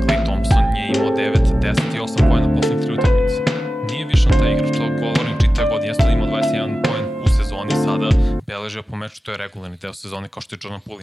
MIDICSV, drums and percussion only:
0, 0, Header, 1, 2, 480
1, 0, Start_track
1, 0, Tempo, 845070
1, 1486, Time_signature, 4, 2, 24, 8
1, 4771, End_track
2, 0, Start_track
2, 0, Title_t, "Drums"
2, 50, Note_on_c, 9, 38, 95
2, 55, Note_on_c, 9, 42, 61
2, 107, Note_off_c, 9, 38, 0
2, 112, Note_off_c, 9, 42, 0
2, 288, Note_on_c, 9, 36, 88
2, 290, Note_on_c, 9, 42, 59
2, 345, Note_off_c, 9, 36, 0
2, 347, Note_off_c, 9, 42, 0
2, 535, Note_on_c, 9, 42, 79
2, 592, Note_off_c, 9, 42, 0
2, 767, Note_on_c, 9, 36, 94
2, 770, Note_on_c, 9, 42, 59
2, 824, Note_off_c, 9, 36, 0
2, 827, Note_off_c, 9, 42, 0
2, 1007, Note_on_c, 9, 42, 78
2, 1009, Note_on_c, 9, 38, 109
2, 1064, Note_off_c, 9, 42, 0
2, 1066, Note_off_c, 9, 38, 0
2, 1236, Note_on_c, 9, 42, 64
2, 1246, Note_on_c, 9, 36, 104
2, 1293, Note_off_c, 9, 42, 0
2, 1303, Note_off_c, 9, 36, 0
2, 1492, Note_on_c, 9, 42, 93
2, 1549, Note_off_c, 9, 42, 0
2, 1728, Note_on_c, 9, 36, 96
2, 1733, Note_on_c, 9, 42, 67
2, 1785, Note_off_c, 9, 36, 0
2, 1790, Note_off_c, 9, 42, 0
2, 1970, Note_on_c, 9, 38, 92
2, 1975, Note_on_c, 9, 42, 66
2, 2027, Note_off_c, 9, 38, 0
2, 2032, Note_off_c, 9, 42, 0
2, 2208, Note_on_c, 9, 42, 60
2, 2265, Note_off_c, 9, 42, 0
2, 2349, Note_on_c, 9, 36, 93
2, 2406, Note_off_c, 9, 36, 0
2, 2440, Note_on_c, 9, 36, 83
2, 2456, Note_on_c, 9, 42, 80
2, 2497, Note_off_c, 9, 36, 0
2, 2513, Note_off_c, 9, 42, 0
2, 2689, Note_on_c, 9, 42, 64
2, 2746, Note_off_c, 9, 42, 0
2, 2926, Note_on_c, 9, 42, 80
2, 2929, Note_on_c, 9, 38, 116
2, 2983, Note_off_c, 9, 42, 0
2, 2986, Note_off_c, 9, 38, 0
2, 3067, Note_on_c, 9, 36, 86
2, 3124, Note_off_c, 9, 36, 0
2, 3157, Note_on_c, 9, 42, 63
2, 3214, Note_off_c, 9, 42, 0
2, 3405, Note_on_c, 9, 36, 122
2, 3412, Note_on_c, 9, 42, 98
2, 3461, Note_off_c, 9, 36, 0
2, 3469, Note_off_c, 9, 42, 0
2, 3654, Note_on_c, 9, 42, 64
2, 3711, Note_off_c, 9, 42, 0
2, 3888, Note_on_c, 9, 38, 101
2, 3893, Note_on_c, 9, 42, 65
2, 3945, Note_off_c, 9, 38, 0
2, 3950, Note_off_c, 9, 42, 0
2, 4126, Note_on_c, 9, 36, 82
2, 4128, Note_on_c, 9, 42, 60
2, 4183, Note_off_c, 9, 36, 0
2, 4185, Note_off_c, 9, 42, 0
2, 4376, Note_on_c, 9, 42, 79
2, 4433, Note_off_c, 9, 42, 0
2, 4605, Note_on_c, 9, 36, 91
2, 4608, Note_on_c, 9, 42, 62
2, 4662, Note_off_c, 9, 36, 0
2, 4665, Note_off_c, 9, 42, 0
2, 4771, End_track
0, 0, End_of_file